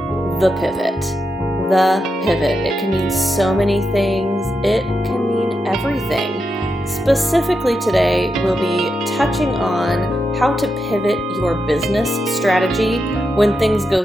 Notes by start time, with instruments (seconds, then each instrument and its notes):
Already playing: tine electric piano C#3 C#4 D#4 F4 B4, glass harmonica F5
0.08 fingered electric bass F#1, tine electric piano F#3 C#4 F4 G#4, glass harmonica G#4 G#5 A#5
0.12 tine electric piano A4
0.18 tine electric piano A#4
0.75 muted fingered electric bass stroke
0.97 fingered electric bass F#1
1.38 fingered electric bass G#1, tine electric piano F#3 C#4 F4 G#4 A#4
1.60 tine electric piano F#3 C#4 F4 G#4
1.64 tine electric piano A#4
2.05 clean electric guitar A#4 C#5
2.27 fingered electric bass G#1, clean electric guitar G#4 C5
2.48 clean electric guitar F#4 A#4
2.70 clean electric guitar F4 G#4, tine electric piano G#5
2.92 fingered electric bass F#1, clean electric guitar C#4 F4
3.14 fingered electric bass F#1, tine electric piano D#5
3.56 fingered electric bass G#1, tine electric piano G#2 G#3 C4 F4 F#4, glass harmonica A#4 C6
3.60 tine electric piano A#4
4.23 muted fingered electric bass stroke
4.45 fingered electric bass C2
4.86 fingered electric bass G#1, tine electric piano G#2 G#3 C4 F4 F#4
4.90 tine electric piano A#4
5.07 tine electric piano G#2 G#3 C4 F4 F#4
5.11 tine electric piano G4
5.18 tine electric piano G#4
5.74 fingered electric bass A#1, clean electric guitar F#4 A#4
6.18 clean electric guitar F4 G#4
6.40 clean electric guitar D#4 F#4
6.62 fingered electric bass F#1
7.03 fingered electric bass G#1, tine electric piano G#2 G#3 C#4 D#4 E4 A#4, glass harmonica C#4 A#5 D#6
7.13 tine electric piano F4
7.71 muted fingered electric bass stroke
7.92 fingered electric bass G#1
8.34 fingered electric bass A#1, tine electric piano G#2 G#3 C#4 D#4 F4 C#5, clean electric guitar C#4 F4
8.55 tine electric piano G#2 G#3 C#4 D#4 F4 A#4, clean electric guitar F4 G#4
8.79 clean electric guitar A#4
9.01 clean electric guitar F4 G#4
9.23 fingered electric bass A#1, tine electric piano C5 F5
9.66 tine electric piano A#4 D#5
9.88 fingered electric bass G#1, tine electric piano G#4 C#5
10.08 fingered electric bass A#1, tine electric piano A#2 A#3 C#4 D#4 G#4 C5, glass harmonica G#5 C6 D#6
11.18 muted fingered electric bass stroke
11.40 fingered electric bass A#1
11.81 fingered electric bass C2, tine electric piano A#2 A#3 C#4 D#4 G#4, clean electric guitar C5 D#5
11.85 tine electric piano C5
12.03 tine electric piano A#2 A#3 C#4 D#4 G#4 A#4, clean electric guitar G#4 C5
12.27 clean electric guitar A#4
12.48 clean electric guitar F4 G#4
12.70 fingered electric bass A#1, clean electric guitar C#4 F4
12.92 clean electric guitar C4 D#4
13.12 fingered electric bass C#2, tine electric piano C#3 C#4 D#4 B4, glass harmonica C#5 F5 B5
13.16 tine electric piano F5
13.58 fingered electric bass F#1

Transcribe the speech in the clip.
the pivot. The pivot. It can mean so many things, it can mean everything. Specifically, today, we'll be touching on how to pivot your business strategy when things go